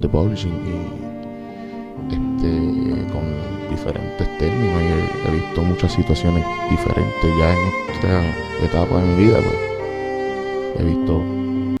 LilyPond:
<<
  \new Staff \with { instrumentName = "Cello" } { \time 3/4 \key g \minor \tempo 4 = 62 d'4 bes4 c'4 | d'4 g'2 | f'4 c''4 bes'4 | a'4 g'4 c'4 | }
  \new Staff \with { instrumentName = "Grand piano" } { \clef bass \time 3/4 \key g \minor g,16 d16 g16 bes16 d'16 bes16 g16 bes16 d,16 a,16 fis16 a16 | g,16 d16 g16 bes16 d'16 bes16 g16 bes16 g16 d16 g16 d16 | bes,16 f16 aes16 bes16 d'16 bes16 aes16 bes16 ees,16 bes,16 g16 bes16 | c,16 g,16 g16 c'16 ees'16 c'16 g16 c'16 g16 g,16 g16 g,16 | }
>>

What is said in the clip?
de publishing y este con diferentes términos y he, visto muchas situaciones diferentes ya en esta etapa de mi vida, pues he visto un